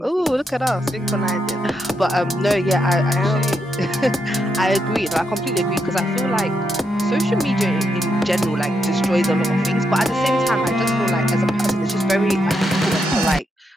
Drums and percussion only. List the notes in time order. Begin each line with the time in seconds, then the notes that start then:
0.26 kick, closed hi-hat
0.47 closed hi-hat
0.67 closed hi-hat
0.87 kick, closed hi-hat
1.08 closed hi-hat
1.28 closed hi-hat
1.49 closed hi-hat
1.69 kick
1.80 closed hi-hat
1.85 closed hi-hat
1.89 kick, closed hi-hat
2.10 closed hi-hat
2.30 closed hi-hat
2.51 kick, closed hi-hat
2.71 closed hi-hat
2.92 closed hi-hat
3.12 closed hi-hat
3.43 closed hi-hat
3.48 closed hi-hat
3.53 kick, closed hi-hat
3.73 closed hi-hat
3.94 closed hi-hat
4.14 kick, closed hi-hat
4.34 closed hi-hat
4.55 closed hi-hat
4.75 closed hi-hat
4.96 kick
5.06 closed hi-hat
5.11 closed hi-hat
5.16 kick, closed hi-hat
5.36 closed hi-hat
5.47 closed hi-hat
5.57 closed hi-hat
5.77 kick, closed hi-hat
5.98 closed hi-hat
6.18 closed hi-hat
6.38 closed hi-hat
6.70 closed hi-hat
6.74 closed hi-hat
6.79 kick, closed hi-hat
7.00 closed hi-hat
7.20 closed hi-hat
7.40 kick, closed hi-hat
7.61 closed hi-hat
7.81 closed hi-hat
8.02 closed hi-hat
8.22 kick
8.33 closed hi-hat
8.38 closed hi-hat
8.43 kick, closed hi-hat
8.63 closed hi-hat
8.83 closed hi-hat
9.04 kick, closed hi-hat
9.24 closed hi-hat
9.45 closed hi-hat
9.65 closed hi-hat
9.96 closed hi-hat
10.01 closed hi-hat
10.06 kick, closed hi-hat
10.26 closed hi-hat
10.47 closed hi-hat
10.67 kick, closed hi-hat
10.87 closed hi-hat
11.08 closed hi-hat
11.28 closed hi-hat
11.49 kick
11.59 closed hi-hat
11.64 closed hi-hat
11.69 kick, closed hi-hat
11.90 closed hi-hat
12.00 closed hi-hat
12.10 closed hi-hat
12.30 kick, closed hi-hat
12.51 snare, closed hi-hat
12.61 snare
12.71 snare, closed hi-hat
12.82 snare
12.92 snare, closed hi-hat
13.02 closed hi-hat
13.12 kick, mid tom
13.23 closed hi-hat, mid tom
13.28 closed hi-hat
13.32 snare, closed hi-hat